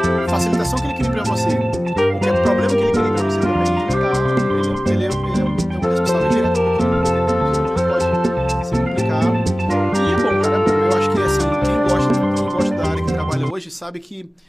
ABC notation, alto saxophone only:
X:1
M:4/4
L:1/8
Q:"Swing 16ths" 1/4=124
K:F
V:1 name="Alto saxophone"
G F2 z4 z | B c2 B A G F2 | G4 z4 | A c2 B A A A2 |
c4 z4 | F G2 A3 G D- | D6 z2 |]